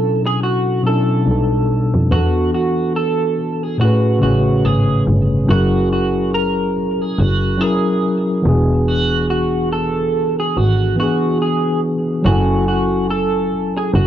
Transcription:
Already playing: B2 F#3 C#4 D4 E4 A4
0.26 G#4
0.43 F#4
0.82 B2 F#3 C#4
0.87 D4 E4 A4
1.25 B1 B2 G3 D4
1.29 D#4 A4
1.94 F2
2.09 E2 E3 B3 D4 F#4
2.14 F#4 A4
2.54 F#4
2.96 A4
3.63 G#4
3.77 A2 A3 C#4 F#4
3.82 G#4 B4
4.19 A1 C#3 A3 C#4 F#4
4.24 G#4 C#5
4.65 G#1 G#4
5.08 G1
5.46 F#1 F#3 C#4 E4
5.50 F#4 G#4 A#4
5.93 F#4
6.34 A#4
7.01 G#4
7.19 F#1 F#4
7.57 F#3 C#4 E4 G#4
7.62 G#4 A#4
8.42 E1 E3 B3 D4
8.47 F#4 G#4
8.88 F#4
9.30 F#4
9.72 A4
10.40 G#4
10.57 G#1 F#4
10.96 E3 B3 D4 F#4
11.01 F#4 G#4
11.42 G#4
12.22 F#1 F#3 C#4 E4 F#4
12.27 A4 G#5
12.68 F#4
13.10 A4
13.77 G#4
13.94 F#1 F#4

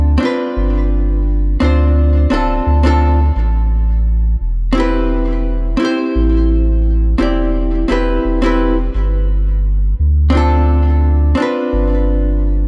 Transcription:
Already playing: D2 C4 D4 F4 A4
0.18 C4 D4
0.23 F4 B4
0.57 G1
1.60 D2 C4 D4 F4
1.64 C5
2.30 D1 C4 D4 F4 A4
2.66 D2
2.83 C4 D4 F4 A4
3.36 A1
4.41 E1
4.73 C4 E4
4.77 G4 B4
5.77 C4 E4
5.82 G4 C5
6.15 A1
7.18 E1 C4 E4 G4
7.22 D5
7.88 E1 C4 E4 G4 B4
8.25 E1
8.42 C4 E4 G4
8.46 B4
8.95 G1
9.99 D2
10.30 C4 D4
10.35 F4 A4
11.35 C4 D4
11.40 F4 B4
11.73 G1

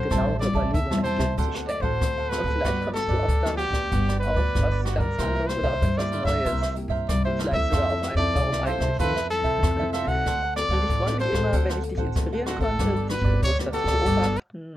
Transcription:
Already playing: C5
0.10 A1 A2 G3 C4 E4 G4 C5 E5 A5, kick, cross-stick, closed hi-hat
0.27 C5 E5 A5
0.40 G3 C4 E4 D5, muted cavaquinho stroke, cross-stick, closed hi-hat
0.53 A1 C5 E5 A5, kick
0.73 E2 E3 E5, kick, closed hi-hat
0.90 G3 C4 E4 C5 E5 A5, cross-stick
1.03 C4 E4 G4 C5 E5 A5, closed hi-hat
1.17 C2 C5 E5 A5, kick, cross-stick, closed hi-hat
1.37 D2 D3 A3 C4 D4 F#4 A4 C5 F#5, kick, closed hi-hat
1.54 A4 C5 F#5, cross-stick, closed hi-hat
1.67 D5, muted cavaquinho stroke, closed hi-hat
1.80 A1 A3 C4 F#4 A4 C5 F#5, kick
2.01 D2 A2, kick, cross-stick, closed hi-hat
2.18 A4 C5 F#5
2.29 A3 C4 D4 F#4 A4 B4 C5 F#5, cross-stick, closed hi-hat
2.44 D2 A4 F#5, kick, closed hi-hat
2.64 G1 G3 B3 D4 F#4 G4 B4 D5, kick, cross-stick, closed hi-hat
2.81 G4 B4 D5, closed hi-hat
2.93 B3 D4 F#4 A4, muted cavaquinho stroke, cross-stick, closed hi-hat
3.07 G1 G4 B4 D5, kick
3.28 D2 D3, kick, closed hi-hat
3.44 B3 D4 F#4 G4 B4 D5, cross-stick
3.57 F#4 G4 B4 D5, closed hi-hat
3.71 D2 G4 B4 D5, kick, cross-stick
3.91 G1 G3 B3 D4 F#4 G4 B4 D5, kick, closed hi-hat
4.08 G4 B4 D5, cross-stick
4.20 B4, muted cavaquinho stroke, closed hi-hat
4.34 D2 B3 D4 F#4 B4 D5, kick, closed hi-hat
4.38 G4
4.55 G1 D3, kick, cross-stick, closed hi-hat
4.72 G4 B4 D5
4.84 B3 D4 F#4 G4 B4 D5, cross-stick, closed hi-hat
4.97 G2 A#4 B4 D5, kick, closed hi-hat
5.02 G4
5.18 C2 C3 A#3 E4 G4 A#4 C5 E5, kick, cross-stick, closed hi-hat
5.35 A#4 C5 E5
5.47 A#3 E4 G4 C5, muted cavaquinho stroke, cross-stick, closed hi-hat
5.61 C2 A#4 C5 E5, kick
5.82 G2, kick, closed hi-hat
5.97 A#3 E4 G4 A#4 C5 D5 E5, cross-stick
6.12 E4 A#4 C5 E5, closed hi-hat
6.24 G2 A#4 E5, kick, cross-stick, closed hi-hat
6.45 C2 C3 A#3 E4 G4 A#4 C5 E5, kick, closed hi-hat
6.62 A#4 C5 E5, cross-stick, closed hi-hat
6.75 A#3 E4 G4, muted cavaquinho stroke, closed hi-hat
6.88 G2 A#4 C5 E5, kick
7.08 C2 G2 D5, kick, cross-stick, closed hi-hat
7.25 A#3 E4 G4 A#4 C5 E5
7.39 E4 A#4 C5 E5, cross-stick, closed hi-hat
7.51 D2 C4 E4 A4 A#4 C5 E5, kick, closed hi-hat
7.71 F2 F3 F4 A4 C5 E5, kick, cross-stick, closed hi-hat
7.89 C4 E4 A4 E5, closed hi-hat
8.02 muted cavaquinho stroke, cross-stick, closed hi-hat
8.15 F2 C4 E4 A4 C5 D5 E5, kick
8.36 C2 C3, kick, closed hi-hat
8.52 A4 C5 E5, cross-stick
8.65 C4 E4 F4 A4 C5 E5, closed hi-hat
8.78 C2 A4 C5 E5, kick, cross-stick
8.99 F2 F3 C4 E4 F4 A4 B4 C5 E5, kick, closed hi-hat
9.16 C5 E5, cross-stick
9.30 C4 E4 A4, muted cavaquinho stroke, closed hi-hat
9.42 C2 A4 C5 E5, kick, closed hi-hat
9.63 F2 C3, kick, cross-stick, closed hi-hat
9.79 C4 E4 A4 C5 E5
9.93 F4 A4 C5 E5, cross-stick, closed hi-hat
10.05 C2 C4 F#4 A4 C5 E5 F#5, kick, closed hi-hat
10.26 D2 D3 D4 A4 C5 F#5, kick, cross-stick, closed hi-hat
10.42 A4 C5 F#5
10.56 C4 F#4 A4 D5, muted cavaquinho stroke, cross-stick, closed hi-hat
10.68 D2 A4 C5 F#5, kick
10.89 A1 A2, kick, closed hi-hat
11.06 C4 F#4 A4 C5 F#5, cross-stick
11.19 C4 D4 F#4 A4 C5 F#5, closed hi-hat
11.32 A1 F#5, kick, cross-stick, closed hi-hat
11.36 A4
11.53 D2 D3 C4 D4 F#4 A4 C5 F#5, kick, closed hi-hat
11.69 A4 C5 F#5, cross-stick, closed hi-hat
11.83 muted cavaquinho stroke, closed hi-hat
11.95 A1 C4 F#4 A4 C5 F#5, kick
11.99 A4
12.16 D2 A2, kick, cross-stick, closed hi-hat
12.33 A4 C5 F#5
12.46 C4 D4 F#4 A4 C5 F#5, cross-stick, closed hi-hat
12.58 A1 A4 C5 F#5, kick, closed hi-hat
12.62 A4
12.79 G1 G3 B3 D4 F#4 G4 B4 D5, kick, cross-stick, closed hi-hat
12.96 G4 B4 D5, closed hi-hat
13.09 B3 D4 F#4 B4, muted cavaquinho stroke, cross-stick, closed hi-hat
13.21 G1 B4 D5, kick
13.26 G4
13.42 D2 D3 C#5, kick, closed hi-hat
13.59 B3 D4 F#4 G4 B4 D5, cross-stick
13.73 B3 D4 F#4 G4 A4 B4 D5, closed hi-hat
13.85 D2 B4 D5, kick, cross-stick
13.89 G4
14.06 G1 G3 B3 D4 F#4 G4 B4 D5, kick, closed hi-hat
14.22 G4 D5, cross-stick
14.36 muted cavaquinho stroke, closed hi-hat

